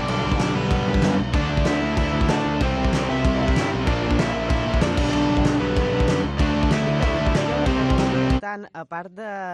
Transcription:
Already playing: G2 D3 G3
0.08 B1 D4 D5, crash
0.25 B1
0.32 kick
0.39 B1, snare, crash
0.53 B1 G2 D3 G3 B3 B4
0.71 B1 G2 D3 G3, kick, crash
0.86 B1 D3 G3
0.90 G2, kick
1.02 F#2, snare, crash
1.19 B1
1.33 D2 D3 A3 D4 D5, kick, crash
1.49 D2
1.57 kick
1.65 D2 E4 E5, snare, crash
1.82 D2
1.97 D2 D3 A3 D4 E4 E5, kick, crash
2.14 D2 D3 A3 D4
2.21 kick
2.28 A2 D3 A3 D4 D5, snare, crash
2.45 D2
2.61 C2 C3 G3 C4 C5, kick, crash
2.77 C2
2.85 kick
2.92 C2, snare, crash
3.10 C2 E4 E5
3.25 C2 C3 G3 C4, kick, crash
3.39 C2 C3 G3 C4
3.48 kick
3.55 G2 C3 G3 C4, snare, crash
3.74 B1
3.87 A#1 A#2 F3 A#3 D4 D5, kick, crash
4.04 A#1
4.11 kick
4.19 A#1 E4 E5, snare, crash
4.34 A#1
4.49 A#1 A#2 E4 E5, kick, crash
4.53 F3 A#3
4.66 A#1 A#2 F3 A#3
4.74 kick
4.81 F2 A#2 F3 D4 D5, snare, crash
4.85 A#3
4.97 B1 G2 D3 G3, kick, crash
5.10 B1 D4 D5, crash
5.29 B1
5.37 kick
5.44 B1, snare, crash
5.60 B1 G2 D3 G3 B3 B4
5.77 B1 G2 D3 G3, kick, crash
5.92 B1 G2 D3 G3
6.00 kick
6.08 F#2, snare, crash
6.23 C#2
6.38 D2 D3 A3 D4 D5, kick, crash
6.55 D2
6.63 kick
6.71 D2 E4 E5, snare, crash
6.88 D2
7.01 D2 D3 A3 E4 E5, kick, crash
7.05 D4
7.19 D2 D3 A3 D4
7.26 kick
7.35 A2 D3 A3 D4 D5, snare, crash
7.50 D2
7.66 C2 C3 G3 C4 C5, kick, crash
7.83 C2
7.90 kick
7.98 C2, snare, crash
8.14 C2 C4 C5
8.30 C2 C3 G3 C4, kick, crash

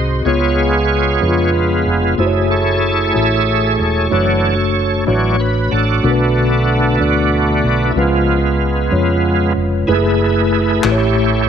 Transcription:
Already playing: C2 G#2 C4 F#4 G#4 C5 D#5
0.25 C#2 C#3 G#3 B3 F4 G#4 C#5
1.21 F2 B3 D4 G#4 B4
1.28 F4
1.86 F1
2.18 F#1 A3 E4 F#4 G#4 C5
2.26 C#5
2.50 E4 A4 C#5
3.13 A1 A3 E4 F#4 A4 C#5 E5
3.79 E1 C#5
4.10 F#1 E3 F#3 A3 D4 F#4 A4 C#5
5.06 A1 E3 F#3 A3 D4 F#4 C#5
5.40 B4
5.71 A1 D4 F#4 A4
6.03 B1 B2 D3 A3 B3 D4 F#4 A#4
6.11 B4
6.99 D2 A3 D4 F#4 D5
7.64 B1
7.90 E4
7.95 C#2 C#3 F3 G#3 B3 C#4 F4 B4
8.91 F2 G#3 C#4 F4 C#5
9.56 F1
9.87 F#1 G#3 A3 E4 G#4 B4
9.94 A3
10.84 A1 A2 A3 E4 G4 B4 C#5, clap
10.92 C#5

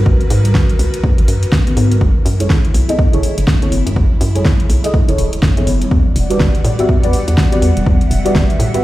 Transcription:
Already playing: F#4 A#4 B4
0.06 G#1, kick
0.21 closed hi-hat
0.30 G#2, open hi-hat
0.44 closed hi-hat, low conga
0.55 kick, snare
0.69 closed hi-hat
0.79 C#2, open hi-hat
0.94 closed hi-hat
1.04 D#2, kick
1.18 G#1, closed hi-hat
1.28 F#2, open hi-hat
1.43 closed hi-hat
1.52 kick, snare
1.67 closed hi-hat, high conga
1.77 G#2, open hi-hat
1.91 closed hi-hat, high conga, low conga
2.01 F#1 E4, kick
2.26 F#2, open hi-hat
2.40 E4 G#4 A4 C#5, closed hi-hat, low conga
2.50 kick, snare
2.65 closed hi-hat
2.74 B1, open hi-hat
2.88 E4 G#4 A4 D#5, closed hi-hat, high conga
2.99 kick
3.13 F#1 E4 G#4 A4 C#5, closed hi-hat
3.23 open hi-hat
3.38 F#1, closed hi-hat
3.48 kick, snare
3.62 E4 G#4 A4 C#5, closed hi-hat, high conga
3.72 F#1, open hi-hat
3.87 F#2, closed hi-hat, high conga, low conga
3.96 F#1, kick
4.21 F#2, open hi-hat
4.35 E4 G#4 A4 C#5, closed hi-hat, low conga
4.45 kick, snare
4.60 closed hi-hat
4.70 B1, open hi-hat
4.84 E4 G#4 A4 D#5, closed hi-hat
4.94 C#2, kick
5.08 F#1 E4 G#4 A4 C#5, closed hi-hat
5.18 E1, open hi-hat
5.33 closed hi-hat
5.43 F#2, kick, snare
5.57 E4 G#4 A4 C#5, closed hi-hat, high conga
5.67 F#1, open hi-hat
5.81 closed hi-hat, high conga, low conga
5.91 E2 G3 D5 F#5, kick
6.16 E1, open hi-hat
6.30 F#4 G4 B4 D5, closed hi-hat, low conga
6.40 kick, snare
6.55 closed hi-hat
6.64 A2, open hi-hat
6.79 F#4 G4 B4 E5, closed hi-hat, high conga
6.89 kick
7.03 E2 F#4 G4 B4 D5, closed hi-hat
7.13 open hi-hat
7.28 E2, closed hi-hat
7.38 kick, snare
7.52 F#4 G4 B4 D5, closed hi-hat, high conga
7.62 E2, open hi-hat
7.76 E1, closed hi-hat, high conga, low conga
7.86 E2 E5, kick
8.01 closed hi-hat
8.11 E1, open hi-hat
8.25 F#4 G4 B4 D5, closed hi-hat, low conga
8.35 kick, snare
8.50 closed hi-hat
8.60 A2, open hi-hat
8.74 F#4 G4 B4 E5, closed hi-hat, high conga

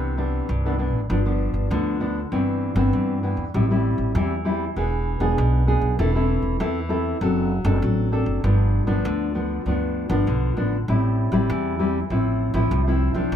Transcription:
Already playing: C2 C3 E3 B3 D4
0.17 E3 B3 D4
0.49 C2 G2
0.65 E3 B3 D4
0.78 E3 B3 D4
0.92 A1
1.10 G1 G2 F3 B3 D4
1.26 F3 B3 D4
1.54 G1
1.71 D2 D3 F3 B3 D4
2.00 F3 B3 D4
2.32 G1 G2 E3 B3 C4
2.76 G1 E3 B3 C4
2.93 G2
3.23 E3 B3 C4
3.37 E2
3.54 A1 A2 G3 C4 E4
3.71 G3 C4 E4
3.98 A1
4.15 E2 E3 G3 C4 E4
4.45 G3 C4 E4
4.76 E1 E3 B3 D4 G#4
5.20 E1 B3 D4 G#4
5.38 B1 B2
5.67 B3 D4 G#4
5.81 B1
5.99 E1 E3 C4 E4 A4
6.15 C4 E4 A4
6.42 E1
6.60 E2 E3 C4 E4 A4
6.89 C4 E4 A4
7.21 F#1 F#3 C4 D4 A4
7.65 F#1 C4 D4 A4
7.82 A1 F#3
8.12 C4 D4 A4
8.26 F#1
8.44 G1 G2 F3 B3 D4
8.87 G1 F3 B3 D4
9.05 D2 D3
9.35 F3 B3 D4
9.66 D2 G2 F3 B3 D4
10.09 G1 F3 B3 D4
10.27 B1 D3
10.57 A1 F3 B3 D4
10.88 A1 A2 G3 C4 E4
11.32 A1 G3 C4 E4
11.50 E2 E3
11.79 G3 C4 E4
12.10 A1 A2 F3 C4 E4
12.54 A1 F3 C4 E4
12.71 C2 A2
12.87 F3 C4 E4
13.14 C2 F3 C4 D4
13.32 A1 A2

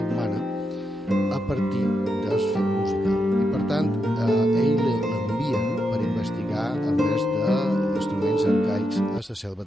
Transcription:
Already playing: F3 D#4
0.10 C4
0.36 C4
1.07 G2 C5
1.57 G3
1.82 A#3
2.06 A#4
2.30 A4
2.55 G2 G4
3.05 G3
3.31 A#3
3.54 G2
3.81 A2
4.03 A#2 A#4
4.27 A4
4.54 F3
4.78 A#4
5.03 C5
5.29 A#4
5.53 A#2 C5
5.77 A#4
6.01 F3 A#4
6.26 D4
6.49 C3
6.74 D3
6.98 D#3 C5
7.47 G3
7.72 D4
7.95 A#4
8.22 A4
8.45 G2 A#3 D4
8.96 G3

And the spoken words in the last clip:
humana a partir del fet musical. I, per tant, eh, ell l'envien per investigar en vez d'instruments arcaics a la selva